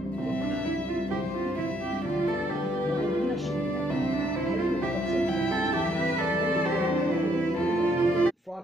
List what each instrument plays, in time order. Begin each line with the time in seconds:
Already playing: grand piano C2 G2 G3 C4
0.06 grand piano G2
0.17 grand piano C2, cello C4, violin E5
0.30 grand piano G3
0.41 grand piano C4, cello D4
0.53 grand piano G2
0.65 grand piano C2, cello E4
0.77 grand piano G3
0.88 grand piano C4, cello F4
1.00 grand piano G2
1.11 grand piano C2, cello G4, violin C5
1.23 grand piano G3
1.34 grand piano C4, cello F4
1.46 grand piano G2
1.57 grand piano C2, cello E4, violin E5
1.69 grand piano G3
1.81 grand piano C4, cello G4
1.93 grand piano G2
2.05 grand piano D2, cello F4, violin D5
2.16 grand piano G3
2.28 grand piano B3, cello A4
2.39 grand piano D3
2.50 grand piano D2, cello G4, violin B4
2.63 grand piano G3
2.74 grand piano B3
2.86 grand piano D3
2.97 grand piano D2, cello F4
3.09 grand piano G3
3.21 grand piano B3, cello C4
3.32 grand piano D3
3.44 grand piano D2, cello D4, violin D5
3.55 grand piano G3
3.67 grand piano B3
3.79 grand piano D3
3.90 grand piano C2, cello C4, violin E5
4.01 grand piano G3
4.13 grand piano C4, cello D4
4.24 grand piano G2
4.35 grand piano C2, cello E4, violin C5
4.48 grand piano G3
4.58 grand piano C4, cello F4
4.71 grand piano G2
4.82 grand piano C2, cello G4, violin E5
4.94 grand piano G3
5.05 grand piano C4, cello F4
5.18 grand piano G2
5.28 grand piano C2, cello E4, violin G5
5.41 grand piano G3
5.51 grand piano C4, cello A4
5.64 grand piano G2
5.73 grand piano E2, cello G4, violin E5
5.86 grand piano G3
5.96 grand piano C4, cello B4
6.09 grand piano E3
6.19 grand piano E2, cello A4, violin D5
6.32 grand piano G3
6.44 grand piano C4
6.55 grand piano E3
6.66 grand piano E2, cello G4, violin C5
6.78 grand piano G3
6.88 grand piano C4, cello D4
7.00 grand piano E3
7.11 grand piano E2, cello E4, violin B4
7.23 grand piano G3
7.34 grand piano C4
7.46 grand piano E3
7.57 grand piano F2, cello F4, violin A4
7.68 grand piano A3
7.80 grand piano D4
7.91 grand piano C3
8.03 grand piano F2, violin D5
8.14 grand piano A3
8.26 grand piano D4, cello G4